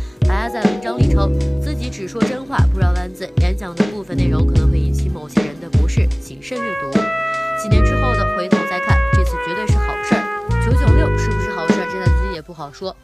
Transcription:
Already playing: G#3 D#4 F#4 A#4 B4
0.22 F#4 D#5, kick, closed hi-hat
0.46 B4 G#5
0.62 A#4 F#5, finger snap, snare, closed hi-hat
0.86 F#4 D#5
0.97 C#2 C#3 C#4, kick
1.03 D#4 E4, closed hi-hat
1.10 B4
1.41 closed hi-hat
1.84 closed hi-hat
2.21 finger snap, snare, closed hi-hat
2.58 kick, closed hi-hat
2.82 kick
2.96 closed hi-hat
3.37 kick, closed hi-hat
3.77 finger snap, snare, closed hi-hat
4.11 C#3 C#4
4.17 B1 B3 E4, closed hi-hat
4.24 G#4
4.39 kick
4.55 C#2, kick, closed hi-hat
4.99 closed hi-hat
5.35 finger snap, snare, closed hi-hat
5.73 kick, snare, closed hi-hat
5.97 kick
6.11 closed hi-hat
6.55 C#5, closed hi-hat
6.92 E5, finger snap, snare, closed hi-hat
7.34 closed hi-hat
7.67 G#3 D#4, kick
7.72 G#1 F#4 D#5, closed hi-hat
7.76 G#4 B4
8.14 closed hi-hat
8.51 C#5, finger snap, snare, closed hi-hat
8.89 kick, closed hi-hat
9.13 kick
9.26 B4, closed hi-hat
9.69 G#4, kick, closed hi-hat
10.09 finger snap, snare, closed hi-hat
10.49 A#1 A#4, closed hi-hat
10.71 B4, kick
10.83 G#3 D#4
10.87 G#1 F#4, kick, closed hi-hat
10.92 G#4 B4
11.31 closed hi-hat
11.68 finger snap, snare, closed hi-hat
12.06 kick, closed hi-hat

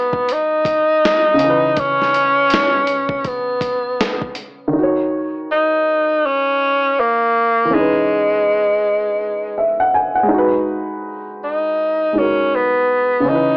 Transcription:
Already playing: G#3 B3 D#4 F#4 B4 E5
0.13 kick
0.28 D#4, closed hi-hat
0.65 kick, closed hi-hat
1.05 snare, closed hi-hat
1.34 C#3
1.39 C#4, closed hi-hat
1.44 E3
1.49 B4
1.77 C#4, kick, closed hi-hat
2.02 snare
2.14 closed hi-hat
2.50 snare, closed hi-hat
2.87 closed hi-hat
3.09 kick
3.25 B3, kick, closed hi-hat
3.61 kick, closed hi-hat
4.01 snare, closed hi-hat
4.22 kick
4.35 closed hi-hat
4.68 D#3
4.73 D#4
4.78 F#4
4.83 C#5
5.51 D#4
6.26 C#4
7.00 A#3
7.65 E3
7.70 G#3 C#4
7.75 D#4
7.80 B4
9.58 E5
9.80 F#5
9.94 G#5
10.15 F#5
10.23 G#3
10.28 D#4
10.33 F#4
10.38 B4
11.44 D#4
12.13 G#3 D#4
12.17 C#4 F#4 A#4
12.55 B3
13.20 C#3
13.25 C#4 D#4
13.30 E3
13.35 B4

